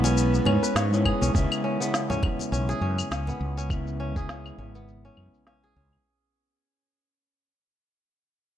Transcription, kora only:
Already playing: B3 G#4
0.04 C#4
0.46 C#4
0.63 B4
0.76 C#5
1.05 G#4
1.22 C#4
1.34 C#4
1.64 C#4
1.80 B3
2.10 C#4
2.52 C#4
2.69 G#4
2.82 C#4
3.11 C#4
3.28 B3
3.57 C#4
4.00 C#4
4.16 G#4
4.29 C#4
4.58 C#4
4.75 B3
5.05 C#4
5.47 C#4
5.64 G#4
5.76 C#4

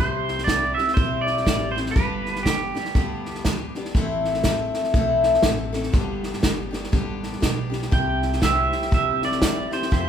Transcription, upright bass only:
0.00 C2
0.97 B1
1.47 A1
1.96 G1
2.95 D2
3.95 A1
4.94 B1
5.44 A1
5.94 G1
6.43 G1
6.93 A1
7.43 B1
7.93 C2
8.92 G1
9.92 F2

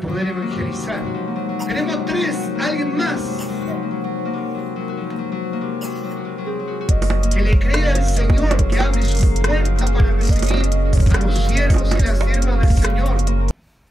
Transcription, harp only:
0.08 F#3
0.21 F#3
0.42 A#3
0.50 C3
0.72 F#3
0.93 F#3
1.06 F#4
1.14 F3
1.28 A#3
1.36 F#3
1.49 F#3
1.70 A#3
1.78 C3
1.99 F#3
2.21 F#3
2.34 F#4
2.42 F3
2.55 A#3
2.63 F#3
2.76 F#3
2.98 A#3
3.06 C3
3.27 F#3
3.48 F#3
3.62 F#4
3.70 F3
3.83 A#3
3.91 F#3
4.04 F#3
4.25 A#3
4.33 C3
4.55 F#3
4.76 F#3
4.89 F#4
4.97 F3
5.10 A#3
5.19 F#3
5.32 F#3
5.53 A#3
5.61 C3
5.82 F#3
6.04 F#3
6.17 F#4
6.25 C3
6.38 F#3
6.46 C4
6.59 F#3
6.68 F#4
6.81 F#4
6.89 F#3
7.02 F#4
7.10 F3
7.23 A#3
7.31 F#3
7.45 F#3
7.66 A#3
7.74 C#3
7.95 F#3
8.17 F#3
8.30 F#4
8.38 F3
8.51 A#3
8.59 F#3
8.72 F#3
8.94 A#3
9.02 C#3
9.23 F#3
9.44 F#3
9.57 F#4
9.65 F3
9.79 A#3
9.87 F#3
10.00 F#3
10.21 A#3
10.29 C#3
10.51 F#3
10.72 F#3
10.85 F#4
10.93 F3
11.06 A#3
11.14 F#3
11.27 F#3
11.49 A#3
11.57 C#3
11.78 F#3
11.99 F#3
12.13 F#4
12.21 F3
12.34 A#3
12.42 F#3
12.55 F#3
12.76 A#3
12.85 C#3
13.06 F3
13.27 A#3
13.40 C4

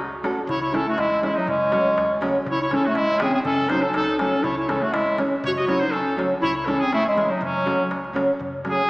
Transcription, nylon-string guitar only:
0.23 A3 C#4 F#4 A4
0.72 E3 G#3 C#4 E4
1.21 E3 G#3 C#4 E4
1.71 C#3 F#3 A3 C#4
2.21 C#3 F#3 A3 C#4
2.71 C#3 E3 G#3 C#4
3.20 C#3 E3 G#3 C#4
3.70 C#3 F#3 A3 C#4
4.19 C#3 F#3 A3 C#4
4.68 C#3 E3 G#3 C#4
5.17 C#3 E3 G#3 C#4
5.66 C#3 F#3 A3 C#4
6.16 C#3 F#3 A3 C#4
6.66 C#3 E3 G#3 C#4
7.15 C#3 E3 G#3 C#4
7.65 C#3 F#3 A3 C#4
8.13 C#3 F#3 A3 C#4
8.64 C#3 F#3 A3 C#4

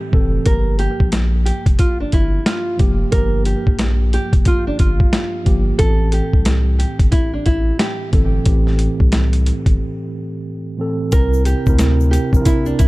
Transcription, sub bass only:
0.13 F1
0.46 G1
1.00 A#1
1.66 F1
2.00 G1
2.13 G1
2.80 F1
3.13 G1
3.67 A#1
4.33 F1
4.67 G1
4.80 G1
5.46 G1
5.80 A1
6.33 C2
6.99 G1
7.33 A1
7.46 A1
8.13 G1
8.46 A1
9.00 C2
9.66 G1
11.13 C2
11.67 D2
12.33 A#1
12.67 C2
12.80 C2

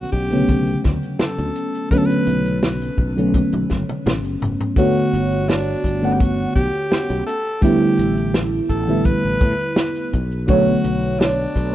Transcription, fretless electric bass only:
0.13 B1
0.85 D2
1.38 D2
2.27 B1
2.98 B1
3.53 B1
3.71 F#1
3.89 muted fretless electric bass stroke
4.06 A1
4.25 F#1
4.42 F#1
5.13 G1
5.84 G1
6.56 B1
7.10 B1
7.99 A1
8.69 A1
9.24 A1
9.41 A2
10.13 B1
10.84 B1
11.56 B1

